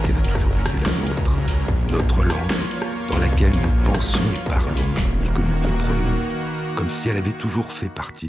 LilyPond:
<<
  \new Staff \with { instrumentName = "Supersaw synth" } { \time 4/4 \key ees \minor \tempo 4 = 146 <ges des' bes'>1 | <bes f' des''>1~ | <bes f' des''>1 | <ees bes ges'>1~ |
<ees bes ges'>1 | }
  \new Staff \with { instrumentName = "Wobble bass" } { \clef bass \time 4/4 \key ees \minor aes,,8 ges,,4 des,8 des,4 des,8 des,8 | bes,,4 bes,,8 r2 c,8~ | c,8 bes,,4 aes,,8 r4 des,4 | ees,,2. r4 |
r1 | }
  \new DrumStaff \with { instrumentName = "Drums" } \drummode { \time 4/4 bd8 hh16 <bd ss>16 r8 <hh bd ss>8 sn8 hh16 bd16 r16 bd16 hho8 | bd8 hh16 <bd ss>16 r8 <hh ss>8 sn8 hh16 ss16 r8 hho8 | bd8 hh16 <bd ss>16 r16 hh16 <hh bd ss>8 sn8 hh16 bd16 r16 bd16 hho8 | <hc bd sn>4 r4 r4 r4 |
r4 r4 r4 r4 | }
>>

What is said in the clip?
qu'elle a toujours été la nôtre, notre langue dans laquelle nous pensons et parlons et que nous comprenons, comme si elle avait toujours fait partie